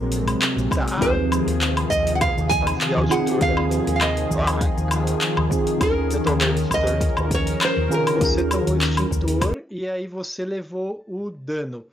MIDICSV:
0, 0, Header, 1, 6, 480
1, 0, Start_track
1, 0, Tempo, 600000
1, 812, Time_signature, 4, 2, 24, 8
1, 7632, End_track
2, 0, Start_track
2, 0, Title_t, "Nylon-string guitar"
2, 0, Program_c, 0, 24
2, 0, Note_on_c, 0, 70, 87
2, 543, Note_off_c, 0, 70, 0
2, 815, Note_on_c, 0, 72, 100
2, 1501, Note_off_c, 0, 72, 0
2, 1520, Note_on_c, 0, 75, 97
2, 1719, Note_off_c, 0, 75, 0
2, 1723, Note_on_c, 0, 78, 75
2, 1767, Note_off_c, 0, 78, 0
2, 1771, Note_on_c, 0, 77, 104
2, 1992, Note_off_c, 0, 77, 0
2, 1995, Note_on_c, 0, 80, 106
2, 2486, Note_off_c, 0, 80, 0
2, 2489, Note_on_c, 0, 78, 95
2, 2735, Note_off_c, 0, 78, 0
2, 2738, Note_on_c, 0, 77, 106
2, 3157, Note_off_c, 0, 77, 0
2, 3166, Note_on_c, 0, 77, 67
2, 3214, Note_on_c, 0, 75, 85
2, 3215, Note_off_c, 0, 77, 0
2, 4381, Note_off_c, 0, 75, 0
2, 4662, Note_on_c, 0, 70, 105
2, 5345, Note_off_c, 0, 70, 0
2, 5393, Note_on_c, 0, 75, 111
2, 5876, Note_off_c, 0, 75, 0
2, 5876, Note_on_c, 0, 73, 94
2, 6111, Note_off_c, 0, 73, 0
2, 6117, Note_on_c, 0, 72, 99
2, 6350, Note_off_c, 0, 72, 0
2, 6353, Note_on_c, 0, 70, 83
2, 7632, Note_off_c, 0, 70, 0
2, 7632, End_track
3, 0, Start_track
3, 0, Title_t, "FM electric piano"
3, 0, Program_c, 1, 5
3, 0, Control_c, 1, 64, 127
3, 0, Note_on_c, 1, 54, 74
3, 0, Note_on_c, 1, 60, 86
3, 0, Note_on_c, 1, 66, 86
3, 0, Note_on_c, 1, 68, 88
3, 534, Note_off_c, 1, 60, 0
3, 546, Note_off_c, 1, 54, 0
3, 557, Note_off_c, 1, 68, 0
3, 782, Note_on_c, 1, 51, 84
3, 798, Note_on_c, 1, 60, 76
3, 812, Note_on_c, 1, 65, 72
3, 822, Control_c, 1, 64, 0
3, 825, Note_off_c, 1, 66, 0
3, 831, Note_on_c, 1, 68, 90
3, 968, Control_c, 1, 64, 127
3, 2450, Note_off_c, 1, 51, 0
3, 2458, Note_off_c, 1, 60, 0
3, 2465, Note_off_c, 1, 65, 0
3, 2472, Note_on_c, 1, 51, 95
3, 2474, Note_off_c, 1, 68, 0
3, 2480, Note_on_c, 1, 60, 83
3, 2486, Note_on_c, 1, 65, 82
3, 2494, Note_on_c, 1, 68, 104
3, 2691, Note_off_c, 1, 51, 0
3, 2699, Note_off_c, 1, 60, 0
3, 2701, Note_on_c, 1, 51, 77
3, 2702, Note_off_c, 1, 65, 0
3, 2706, Note_off_c, 1, 68, 0
3, 2714, Note_on_c, 1, 60, 76
3, 2732, Note_on_c, 1, 65, 75
3, 2746, Note_on_c, 1, 68, 90
3, 4369, Note_off_c, 1, 51, 0
3, 4376, Note_off_c, 1, 60, 0
3, 4385, Note_off_c, 1, 65, 0
3, 4392, Note_off_c, 1, 68, 0
3, 4393, Note_on_c, 1, 51, 91
3, 4399, Note_on_c, 1, 60, 84
3, 4408, Note_on_c, 1, 65, 82
3, 4415, Note_on_c, 1, 68, 98
3, 4612, Note_off_c, 1, 51, 0
3, 4619, Note_off_c, 1, 60, 0
3, 4622, Note_on_c, 1, 51, 83
3, 4623, Note_off_c, 1, 65, 0
3, 4627, Note_off_c, 1, 68, 0
3, 4635, Note_on_c, 1, 61, 74
3, 4645, Note_on_c, 1, 65, 73
3, 4657, Note_on_c, 1, 68, 73
3, 4662, Control_c, 1, 64, 0
3, 4667, Note_on_c, 1, 70, 91
3, 4791, Control_c, 1, 64, 127
3, 6290, Note_off_c, 1, 51, 0
3, 6297, Note_off_c, 1, 61, 0
3, 6302, Note_off_c, 1, 65, 0
3, 6308, Note_off_c, 1, 68, 0
3, 6313, Note_off_c, 1, 70, 0
3, 6314, Note_on_c, 1, 51, 94
3, 6322, Note_on_c, 1, 61, 83
3, 6326, Note_on_c, 1, 65, 91
3, 6334, Note_on_c, 1, 68, 85
3, 6341, Note_on_c, 1, 70, 101
3, 6536, Note_off_c, 1, 51, 0
3, 6540, Note_off_c, 1, 61, 0
3, 6542, Note_off_c, 1, 65, 0
3, 6545, Note_on_c, 1, 51, 82
3, 6546, Note_off_c, 1, 68, 0
3, 6550, Note_off_c, 1, 70, 0
3, 6554, Note_on_c, 1, 61, 77
3, 6567, Note_on_c, 1, 65, 76
3, 6580, Note_on_c, 1, 68, 80
3, 6590, Note_on_c, 1, 70, 91
3, 7632, Note_off_c, 1, 51, 0
3, 7632, Note_off_c, 1, 61, 0
3, 7632, Note_off_c, 1, 65, 0
3, 7632, Note_off_c, 1, 68, 0
3, 7632, Note_off_c, 1, 70, 0
3, 7632, End_track
4, 0, Start_track
4, 0, Title_t, "Analog synth pad"
4, 0, Program_c, 2, 89
4, 0, Note_on_c, 2, 48, 77
4, 0, Note_on_c, 2, 54, 89
4, 0, Note_on_c, 2, 56, 84
4, 778, Note_off_c, 2, 56, 0
4, 779, Note_off_c, 2, 54, 0
4, 804, Note_on_c, 2, 51, 79
4, 804, Note_on_c, 2, 53, 81
4, 804, Note_on_c, 2, 68, 95
4, 4619, Note_off_c, 2, 48, 0
4, 4640, Note_on_c, 2, 61, 75
4, 4643, Note_on_c, 2, 70, 91
4, 7632, Note_off_c, 2, 51, 0
4, 7632, Note_off_c, 2, 53, 0
4, 7632, Note_off_c, 2, 61, 0
4, 7632, Note_off_c, 2, 68, 0
4, 7632, Note_off_c, 2, 70, 0
4, 7632, End_track
5, 0, Start_track
5, 0, Title_t, "Fingered electric bass"
5, 0, Program_c, 3, 33
5, 0, Note_on_c, 3, 34, 87
5, 270, Note_off_c, 3, 34, 0
5, 452, Note_on_c, 3, 34, 88
5, 530, Note_off_c, 3, 34, 0
5, 813, Note_on_c, 3, 39, 95
5, 1110, Note_off_c, 3, 39, 0
5, 1172, Note_on_c, 3, 39, 76
5, 1467, Note_off_c, 3, 39, 0
5, 1529, Note_on_c, 3, 39, 91
5, 1829, Note_off_c, 3, 39, 0
5, 1898, Note_on_c, 3, 39, 86
5, 2190, Note_off_c, 3, 39, 0
5, 2378, Note_on_c, 3, 39, 97
5, 2453, Note_off_c, 3, 39, 0
5, 2730, Note_on_c, 3, 39, 98
5, 3029, Note_off_c, 3, 39, 0
5, 3097, Note_on_c, 3, 39, 76
5, 3389, Note_off_c, 3, 39, 0
5, 3449, Note_on_c, 3, 39, 90
5, 3748, Note_off_c, 3, 39, 0
5, 3817, Note_on_c, 3, 39, 82
5, 4109, Note_off_c, 3, 39, 0
5, 4300, Note_on_c, 3, 39, 96
5, 4374, Note_off_c, 3, 39, 0
5, 4648, Note_on_c, 3, 39, 93
5, 4948, Note_off_c, 3, 39, 0
5, 5014, Note_on_c, 3, 39, 75
5, 5308, Note_off_c, 3, 39, 0
5, 5368, Note_on_c, 3, 39, 90
5, 5668, Note_off_c, 3, 39, 0
5, 5739, Note_on_c, 3, 39, 82
5, 6030, Note_off_c, 3, 39, 0
5, 6216, Note_on_c, 3, 39, 97
5, 6292, Note_off_c, 3, 39, 0
5, 6570, Note_on_c, 3, 39, 96
5, 6869, Note_off_c, 3, 39, 0
5, 6938, Note_on_c, 3, 39, 83
5, 7230, Note_off_c, 3, 39, 0
5, 7289, Note_on_c, 3, 39, 98
5, 7632, Note_off_c, 3, 39, 0
5, 7632, End_track
6, 0, Start_track
6, 0, Title_t, "Drums"
6, 94, Note_on_c, 9, 46, 50
6, 100, Note_on_c, 9, 82, 73
6, 174, Note_off_c, 9, 46, 0
6, 180, Note_off_c, 9, 82, 0
6, 220, Note_on_c, 9, 46, 41
6, 220, Note_on_c, 9, 77, 71
6, 227, Note_on_c, 9, 82, 34
6, 300, Note_off_c, 9, 46, 0
6, 300, Note_off_c, 9, 77, 0
6, 307, Note_off_c, 9, 82, 0
6, 334, Note_on_c, 9, 39, 100
6, 334, Note_on_c, 9, 46, 51
6, 341, Note_on_c, 9, 82, 44
6, 414, Note_off_c, 9, 39, 0
6, 414, Note_off_c, 9, 46, 0
6, 421, Note_off_c, 9, 82, 0
6, 468, Note_on_c, 9, 82, 31
6, 548, Note_off_c, 9, 82, 0
6, 569, Note_on_c, 9, 36, 113
6, 573, Note_on_c, 9, 77, 74
6, 580, Note_on_c, 9, 82, 75
6, 649, Note_off_c, 9, 36, 0
6, 653, Note_off_c, 9, 77, 0
6, 660, Note_off_c, 9, 82, 0
6, 701, Note_on_c, 9, 46, 42
6, 707, Note_on_c, 9, 82, 34
6, 781, Note_off_c, 9, 46, 0
6, 787, Note_off_c, 9, 82, 0
6, 809, Note_on_c, 9, 36, 118
6, 815, Note_on_c, 9, 46, 56
6, 822, Note_on_c, 9, 82, 46
6, 889, Note_off_c, 9, 36, 0
6, 895, Note_off_c, 9, 46, 0
6, 902, Note_off_c, 9, 82, 0
6, 1055, Note_on_c, 9, 46, 30
6, 1055, Note_on_c, 9, 77, 80
6, 1062, Note_on_c, 9, 82, 80
6, 1135, Note_off_c, 9, 46, 0
6, 1135, Note_off_c, 9, 77, 0
6, 1142, Note_off_c, 9, 82, 0
6, 1182, Note_on_c, 9, 46, 39
6, 1188, Note_on_c, 9, 82, 32
6, 1262, Note_off_c, 9, 46, 0
6, 1268, Note_off_c, 9, 82, 0
6, 1291, Note_on_c, 9, 39, 95
6, 1291, Note_on_c, 9, 46, 49
6, 1297, Note_on_c, 9, 82, 46
6, 1371, Note_off_c, 9, 39, 0
6, 1371, Note_off_c, 9, 46, 0
6, 1377, Note_off_c, 9, 82, 0
6, 1416, Note_on_c, 9, 46, 32
6, 1416, Note_on_c, 9, 77, 81
6, 1496, Note_off_c, 9, 46, 0
6, 1496, Note_off_c, 9, 77, 0
6, 1529, Note_on_c, 9, 36, 62
6, 1535, Note_on_c, 9, 82, 75
6, 1609, Note_off_c, 9, 36, 0
6, 1615, Note_off_c, 9, 82, 0
6, 1655, Note_on_c, 9, 46, 45
6, 1662, Note_on_c, 9, 82, 34
6, 1735, Note_off_c, 9, 46, 0
6, 1742, Note_off_c, 9, 82, 0
6, 1769, Note_on_c, 9, 46, 53
6, 1769, Note_on_c, 9, 77, 80
6, 1770, Note_on_c, 9, 36, 116
6, 1776, Note_on_c, 9, 82, 43
6, 1849, Note_off_c, 9, 46, 0
6, 1849, Note_off_c, 9, 77, 0
6, 1850, Note_off_c, 9, 36, 0
6, 1856, Note_off_c, 9, 82, 0
6, 1904, Note_on_c, 9, 82, 32
6, 1984, Note_off_c, 9, 82, 0
6, 2006, Note_on_c, 9, 46, 51
6, 2009, Note_on_c, 9, 36, 101
6, 2013, Note_on_c, 9, 82, 73
6, 2086, Note_off_c, 9, 46, 0
6, 2089, Note_off_c, 9, 36, 0
6, 2093, Note_off_c, 9, 82, 0
6, 2135, Note_on_c, 9, 46, 42
6, 2135, Note_on_c, 9, 77, 77
6, 2142, Note_on_c, 9, 82, 33
6, 2215, Note_off_c, 9, 46, 0
6, 2215, Note_off_c, 9, 77, 0
6, 2222, Note_off_c, 9, 82, 0
6, 2248, Note_on_c, 9, 39, 88
6, 2248, Note_on_c, 9, 46, 52
6, 2255, Note_on_c, 9, 82, 42
6, 2328, Note_off_c, 9, 39, 0
6, 2328, Note_off_c, 9, 46, 0
6, 2335, Note_off_c, 9, 82, 0
6, 2488, Note_on_c, 9, 77, 76
6, 2494, Note_on_c, 9, 82, 78
6, 2568, Note_off_c, 9, 77, 0
6, 2574, Note_off_c, 9, 82, 0
6, 2618, Note_on_c, 9, 46, 40
6, 2624, Note_on_c, 9, 82, 31
6, 2698, Note_off_c, 9, 46, 0
6, 2704, Note_off_c, 9, 82, 0
6, 2728, Note_on_c, 9, 46, 55
6, 2729, Note_on_c, 9, 36, 115
6, 2734, Note_on_c, 9, 82, 42
6, 2808, Note_off_c, 9, 46, 0
6, 2809, Note_off_c, 9, 36, 0
6, 2814, Note_off_c, 9, 82, 0
6, 2856, Note_on_c, 9, 77, 88
6, 2936, Note_off_c, 9, 77, 0
6, 2970, Note_on_c, 9, 46, 30
6, 2977, Note_on_c, 9, 82, 71
6, 3050, Note_off_c, 9, 46, 0
6, 3057, Note_off_c, 9, 82, 0
6, 3099, Note_on_c, 9, 46, 41
6, 3105, Note_on_c, 9, 82, 32
6, 3179, Note_off_c, 9, 46, 0
6, 3185, Note_off_c, 9, 82, 0
6, 3207, Note_on_c, 9, 39, 93
6, 3207, Note_on_c, 9, 46, 55
6, 3207, Note_on_c, 9, 77, 77
6, 3214, Note_on_c, 9, 82, 43
6, 3287, Note_off_c, 9, 39, 0
6, 3287, Note_off_c, 9, 46, 0
6, 3287, Note_off_c, 9, 77, 0
6, 3294, Note_off_c, 9, 82, 0
6, 3336, Note_on_c, 9, 46, 32
6, 3416, Note_off_c, 9, 46, 0
6, 3447, Note_on_c, 9, 36, 57
6, 3453, Note_on_c, 9, 82, 76
6, 3527, Note_off_c, 9, 36, 0
6, 3533, Note_off_c, 9, 82, 0
6, 3579, Note_on_c, 9, 46, 45
6, 3579, Note_on_c, 9, 77, 85
6, 3585, Note_on_c, 9, 82, 34
6, 3659, Note_off_c, 9, 46, 0
6, 3659, Note_off_c, 9, 77, 0
6, 3665, Note_off_c, 9, 82, 0
6, 3687, Note_on_c, 9, 36, 110
6, 3689, Note_on_c, 9, 46, 56
6, 3695, Note_on_c, 9, 82, 43
6, 3767, Note_off_c, 9, 36, 0
6, 3769, Note_off_c, 9, 46, 0
6, 3775, Note_off_c, 9, 82, 0
6, 3822, Note_on_c, 9, 82, 31
6, 3902, Note_off_c, 9, 82, 0
6, 3928, Note_on_c, 9, 46, 50
6, 3928, Note_on_c, 9, 77, 84
6, 3935, Note_on_c, 9, 82, 69
6, 4008, Note_off_c, 9, 46, 0
6, 4008, Note_off_c, 9, 77, 0
6, 4015, Note_off_c, 9, 82, 0
6, 4057, Note_on_c, 9, 46, 45
6, 4064, Note_on_c, 9, 82, 30
6, 4137, Note_off_c, 9, 46, 0
6, 4144, Note_off_c, 9, 82, 0
6, 4169, Note_on_c, 9, 39, 89
6, 4169, Note_on_c, 9, 46, 54
6, 4175, Note_on_c, 9, 82, 42
6, 4249, Note_off_c, 9, 39, 0
6, 4249, Note_off_c, 9, 46, 0
6, 4255, Note_off_c, 9, 82, 0
6, 4297, Note_on_c, 9, 77, 77
6, 4377, Note_off_c, 9, 77, 0
6, 4407, Note_on_c, 9, 36, 101
6, 4415, Note_on_c, 9, 82, 79
6, 4487, Note_off_c, 9, 36, 0
6, 4495, Note_off_c, 9, 82, 0
6, 4535, Note_on_c, 9, 46, 44
6, 4542, Note_on_c, 9, 82, 30
6, 4615, Note_off_c, 9, 46, 0
6, 4622, Note_off_c, 9, 82, 0
6, 4647, Note_on_c, 9, 36, 113
6, 4647, Note_on_c, 9, 46, 59
6, 4647, Note_on_c, 9, 77, 78
6, 4653, Note_on_c, 9, 82, 43
6, 4727, Note_off_c, 9, 36, 0
6, 4727, Note_off_c, 9, 46, 0
6, 4727, Note_off_c, 9, 77, 0
6, 4733, Note_off_c, 9, 82, 0
6, 4884, Note_on_c, 9, 46, 32
6, 4890, Note_on_c, 9, 82, 77
6, 4964, Note_off_c, 9, 46, 0
6, 4970, Note_off_c, 9, 82, 0
6, 5015, Note_on_c, 9, 46, 47
6, 5015, Note_on_c, 9, 77, 77
6, 5021, Note_on_c, 9, 82, 30
6, 5095, Note_off_c, 9, 46, 0
6, 5095, Note_off_c, 9, 77, 0
6, 5101, Note_off_c, 9, 82, 0
6, 5128, Note_on_c, 9, 39, 98
6, 5128, Note_on_c, 9, 46, 56
6, 5134, Note_on_c, 9, 82, 42
6, 5208, Note_off_c, 9, 39, 0
6, 5208, Note_off_c, 9, 46, 0
6, 5214, Note_off_c, 9, 82, 0
6, 5254, Note_on_c, 9, 46, 36
6, 5334, Note_off_c, 9, 46, 0
6, 5366, Note_on_c, 9, 36, 59
6, 5368, Note_on_c, 9, 77, 85
6, 5374, Note_on_c, 9, 82, 76
6, 5446, Note_off_c, 9, 36, 0
6, 5448, Note_off_c, 9, 77, 0
6, 5454, Note_off_c, 9, 82, 0
6, 5496, Note_on_c, 9, 46, 44
6, 5503, Note_on_c, 9, 82, 33
6, 5576, Note_off_c, 9, 46, 0
6, 5583, Note_off_c, 9, 82, 0
6, 5606, Note_on_c, 9, 36, 107
6, 5609, Note_on_c, 9, 46, 60
6, 5616, Note_on_c, 9, 82, 41
6, 5686, Note_off_c, 9, 36, 0
6, 5689, Note_off_c, 9, 46, 0
6, 5696, Note_off_c, 9, 82, 0
6, 5734, Note_on_c, 9, 77, 80
6, 5741, Note_on_c, 9, 82, 29
6, 5814, Note_off_c, 9, 77, 0
6, 5821, Note_off_c, 9, 82, 0
6, 5846, Note_on_c, 9, 36, 100
6, 5848, Note_on_c, 9, 46, 52
6, 5855, Note_on_c, 9, 82, 70
6, 5926, Note_off_c, 9, 36, 0
6, 5928, Note_off_c, 9, 46, 0
6, 5935, Note_off_c, 9, 82, 0
6, 5976, Note_on_c, 9, 46, 45
6, 5982, Note_on_c, 9, 82, 32
6, 6056, Note_off_c, 9, 46, 0
6, 6062, Note_off_c, 9, 82, 0
6, 6089, Note_on_c, 9, 39, 98
6, 6089, Note_on_c, 9, 46, 57
6, 6089, Note_on_c, 9, 77, 82
6, 6096, Note_on_c, 9, 82, 40
6, 6169, Note_off_c, 9, 39, 0
6, 6169, Note_off_c, 9, 46, 0
6, 6169, Note_off_c, 9, 77, 0
6, 6176, Note_off_c, 9, 82, 0
6, 6334, Note_on_c, 9, 82, 76
6, 6414, Note_off_c, 9, 82, 0
6, 6456, Note_on_c, 9, 46, 46
6, 6456, Note_on_c, 9, 77, 83
6, 6462, Note_on_c, 9, 82, 30
6, 6536, Note_off_c, 9, 46, 0
6, 6536, Note_off_c, 9, 77, 0
6, 6542, Note_off_c, 9, 82, 0
6, 6568, Note_on_c, 9, 36, 111
6, 6569, Note_on_c, 9, 46, 62
6, 6575, Note_on_c, 9, 82, 46
6, 6648, Note_off_c, 9, 36, 0
6, 6649, Note_off_c, 9, 46, 0
6, 6655, Note_off_c, 9, 82, 0
6, 6704, Note_on_c, 9, 82, 32
6, 6784, Note_off_c, 9, 82, 0
6, 6807, Note_on_c, 9, 46, 33
6, 6807, Note_on_c, 9, 77, 80
6, 6814, Note_on_c, 9, 82, 72
6, 6887, Note_off_c, 9, 46, 0
6, 6887, Note_off_c, 9, 77, 0
6, 6894, Note_off_c, 9, 82, 0
6, 6938, Note_on_c, 9, 46, 44
6, 6945, Note_on_c, 9, 82, 32
6, 7018, Note_off_c, 9, 46, 0
6, 7025, Note_off_c, 9, 82, 0
6, 7051, Note_on_c, 9, 39, 102
6, 7051, Note_on_c, 9, 46, 58
6, 7057, Note_on_c, 9, 82, 42
6, 7131, Note_off_c, 9, 39, 0
6, 7131, Note_off_c, 9, 46, 0
6, 7137, Note_off_c, 9, 82, 0
6, 7178, Note_on_c, 9, 46, 35
6, 7178, Note_on_c, 9, 77, 89
6, 7184, Note_on_c, 9, 82, 31
6, 7258, Note_off_c, 9, 46, 0
6, 7258, Note_off_c, 9, 77, 0
6, 7264, Note_off_c, 9, 82, 0
6, 7289, Note_on_c, 9, 36, 55
6, 7299, Note_on_c, 9, 82, 71
6, 7369, Note_off_c, 9, 36, 0
6, 7379, Note_off_c, 9, 82, 0
6, 7422, Note_on_c, 9, 46, 51
6, 7428, Note_on_c, 9, 82, 32
6, 7502, Note_off_c, 9, 46, 0
6, 7508, Note_off_c, 9, 82, 0
6, 7531, Note_on_c, 9, 36, 112
6, 7533, Note_on_c, 9, 46, 60
6, 7533, Note_on_c, 9, 77, 82
6, 7539, Note_on_c, 9, 82, 42
6, 7611, Note_off_c, 9, 36, 0
6, 7613, Note_off_c, 9, 46, 0
6, 7613, Note_off_c, 9, 77, 0
6, 7619, Note_off_c, 9, 82, 0
6, 7632, End_track
0, 0, End_of_file